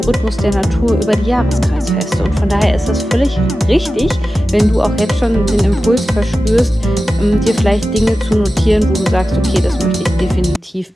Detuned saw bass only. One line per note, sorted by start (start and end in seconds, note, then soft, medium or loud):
0.02 0.10 E1 medium
0.39 0.56 C2 medium
0.63 0.80 D2 loud
0.88 0.97 D2 loud
1.38 1.64 C2 medium
1.62 1.71 F#2 medium
2.12 2.80 D2 medium
2.86 2.95 D2 loud
3.36 3.45 C2 medium
3.99 4.06 D1 medium
4.35 4.52 F#2 medium
4.60 4.77 A1 loud
4.85 4.93 A1 loud
5.34 5.61 G1 medium
5.59 5.68 C2 medium
6.09 6.77 A1 medium
6.83 6.92 A1 loud
7.32 7.41 G1 loud
7.96 8.03 E1 medium
8.32 8.49 C2 medium
8.57 8.74 D2 loud
8.81 8.90 D2 loud
9.31 9.57 C2 medium
9.56 9.65 F#2 medium
10.06 10.56 D2 medium